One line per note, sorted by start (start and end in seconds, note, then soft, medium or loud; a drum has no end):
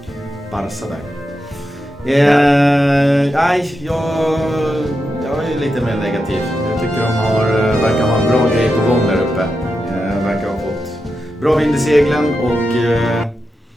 0.07 0.47 A2 medium
0.07 0.41 A4 medium
0.07 0.52 C5 medium
0.07 0.52 D#5 medium
0.07 concert bass drum medium
0.30 0.39 F3 medium
0.30 0.39 C4 medium
0.30 0.40 D#4 medium
0.30 snare soft
0.43 0.54 C5 medium
0.54 0.95 A2 medium
0.54 1.00 C5 medium
0.54 0.88 D#5 medium
0.54 1.00 D#5 medium
0.54 concert bass drum medium
0.79 0.87 F3 soft
0.79 0.87 C4 soft
0.79 0.87 D#4 medium
0.79 snare soft
0.90 0.96 D5 medium
1.02 1.42 F2 medium
1.02 1.51 A#4 medium
1.02 1.36 C5 medium
1.02 1.51 D5 medium
1.02 concert bass drum medium
1.27 1.36 F3 medium
1.27 1.35 A#3 medium
1.27 1.35 D4 medium
1.27 snare soft
1.38 1.50 A#4 medium
1.51 1.91 F2 medium
1.51 1.98 F4 medium
1.51 1.84 A4 medium
1.51 1.99 D#5 medium
1.51 concert bass drum medium
1.74 1.83 F3 soft
1.74 1.83 C4 soft
1.74 1.83 D#4 soft
1.74 snare soft
1.87 1.92 A4 medium
1.98 2.38 A#2 medium
1.98 3.62 F4 medium
1.98 3.62 A#4 medium
1.98 3.62 D5 medium
1.98 concert bass drum medium
2.23 2.31 F3 soft
2.23 2.31 A#3 soft
2.23 2.32 D4 soft
2.23 snare soft
2.46 2.86 F2 medium
2.46 2.91 F3 medium
2.46 concert bass drum medium
2.70 2.79 F3 soft
2.70 2.79 A#3 soft
2.70 2.79 D4 soft
2.70 snare soft
2.93 3.34 A#2 soft
2.93 3.38 G3 medium
2.93 concert bass drum medium
2.93 snare medium
3.18 3.27 F3 soft
3.18 3.27 A#3 soft
3.18 3.27 D4 soft
3.42 3.82 F2 medium
3.42 3.87 F3 medium
3.42 concert bass drum medium
3.42 snare soft
3.66 3.74 F3 soft
3.66 3.74 A#3 soft
3.66 3.74 D4 soft
3.89 4.29 F2 medium
3.89 4.34 D3 medium
3.89 5.77 F3 medium
3.89 5.77 A3 medium
3.89 5.77 A4 medium
3.89 5.77 C5 medium
3.89 4.34 D5 medium
3.89 concert bass drum medium
3.89 crash medium
4.13 4.22 A3 medium
4.13 4.22 C4 medium
4.13 4.22 F4 medium
4.13 snare medium
4.37 4.77 C2 medium
4.37 4.87 C3 medium
4.37 4.85 C5 medium
4.37 concert bass drum medium
4.37 snare medium
4.61 4.70 A3 medium
4.61 4.70 C4 medium
4.61 4.70 F4 medium
4.85 5.25 F2 medium
4.85 5.32 A2 medium
4.85 5.32 A4 loud
4.85 concert bass drum medium
4.85 snare medium
5.09 5.18 A3 medium
5.09 5.18 C4 medium
5.09 5.18 F4 medium
5.20 snare medium
5.33 5.73 C2 medium
5.33 5.77 A2 medium
5.33 5.78 A4 medium
5.33 concert bass drum medium
5.33 snare medium
5.44 snare medium
5.56 5.66 A3 medium
5.56 5.66 C4 medium
5.56 5.66 F4 medium
5.56 snare medium
5.80 6.21 E2 medium
5.80 6.25 A#2 loud
5.80 6.72 G3 medium
5.80 7.67 C4 medium
5.80 6.72 G4 medium
5.80 6.26 A#4 loud
5.80 7.68 C5 loud
5.80 concert bass drum medium
5.80 crash soft
6.04 6.14 G3 medium
6.04 6.14 C4 medium
6.04 6.14 G4 medium
6.04 snare medium
6.28 6.68 E2 loud
6.28 6.78 C3 loud
6.28 6.73 C5 loud
6.28 concert bass drum medium
6.28 snare medium
6.52 6.61 G3 medium
6.52 6.61 C4 medium
6.52 6.61 G4 medium
6.76 7.16 F2 loud
6.76 7.75 F3 loud
6.76 7.72 A3 medium
6.76 7.72 A4 loud
6.76 7.68 F5 loud
6.76 concert bass drum medium
6.76 snare medium
7.00 7.08 F3 medium
7.00 7.08 C4 medium
7.00 7.09 A4 loud
7.12 snare medium
7.24 7.64 C2 loud
7.24 concert bass drum medium
7.24 snare medium
7.36 snare medium
7.47 7.57 F3 medium
7.47 7.57 C4 medium
7.47 7.57 A4 medium
7.47 snare medium
7.71 8.07 D#2 loud
7.71 8.46 D#3 loud
7.71 8.16 G3 loud
7.71 8.63 G3 medium
7.71 8.63 C4 loud
7.71 9.58 C4 loud
7.71 8.63 G4 loud
7.71 9.59 C5 loud
7.71 8.39 D#5 loud
7.71 concert bass drum loud
7.71 crash soft
7.95 snare medium
8.19 8.61 D#2 loud
8.19 8.67 A3 loud
8.19 concert bass drum medium
8.19 snare medium
8.44 8.67 D3 loud
8.44 8.67 D5 loud
8.67 9.10 E2 loud
8.67 9.35 C3 loud
8.67 10.57 A#3 medium
8.67 9.58 A#3 loud
8.67 9.59 C4 loud
8.67 9.58 G4 loud
8.67 10.05 A#4 loud
8.67 9.39 C5 loud
8.67 concert bass drum medium
8.67 snare medium
9.03 snare medium
9.14 9.57 E2 medium
9.14 concert bass drum medium
9.14 snare medium
9.26 snare medium
9.38 9.65 G3 medium
9.38 9.49 G5 loud
9.38 snare medium
9.62 10.05 F2 medium
9.62 11.30 F3 medium
9.62 10.54 A#3 medium
9.62 10.53 D4 medium
9.62 10.54 D4 medium
9.62 10.54 F4 medium
9.62 10.06 D5 medium
9.62 11.25 F5 loud
9.62 concert bass drum medium
9.62 crash soft
9.86 snare medium
10.10 10.52 F2 medium
10.10 10.54 D5 medium
10.10 concert bass drum medium
10.10 snare medium
10.57 11.00 F2 medium
10.57 11.25 A3 medium
10.57 11.29 A3 medium
10.57 11.25 C4 medium
10.57 11.25 C4 soft
10.57 11.25 F4 medium
10.57 10.93 C5 medium
10.57 concert bass drum medium
10.57 snare medium
11.05 11.47 F2 medium
11.05 11.50 A4 medium
11.05 concert bass drum medium
11.05 snare medium
11.52 11.92 A#2 medium
11.52 11.97 A#3 medium
11.52 11.97 A#4 loud
11.52 11.96 A#5 loud
11.52 concert bass drum medium
11.52 snare medium
11.52 crash medium
11.76 11.85 F3 medium
11.76 11.85 D4 medium
11.76 11.85 F4 medium
12.00 12.40 F2 medium
12.00 12.50 C4 loud
12.00 12.91 F4 medium
12.00 12.48 C5 loud
12.00 12.50 C6 loud
12.00 concert bass drum medium
12.00 snare medium
12.12 snare medium
12.24 12.33 F3 medium
12.24 12.33 D4 medium
12.24 12.33 F4 medium
12.24 snare medium
12.47 12.87 A#2 loud
12.47 13.21 A#3 loud
12.47 13.15 A#4 loud
12.47 13.21 A#5 loud
12.47 concert bass drum loud
12.71 12.81 F3 medium
12.71 12.81 D4 medium
12.71 12.81 F4 medium
12.71 snare medium
12.95 13.23 F2 loud
12.95 13.23 D4 medium
12.95 concert bass drum medium
12.95 snare medium
13.18 13.23 F3 medium
13.18 13.23 D4 medium
13.18 13.23 F4 loud
13.18 13.23 F4 medium
13.18 13.23 F5 medium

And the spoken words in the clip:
Barca där. Eh, nej, jag, jag är lite mer negativ. Jag tycker de har, eh, verkar ha en bra grej på gång där uppe. Eh, verkar ha fått bra vind i seglen och eh,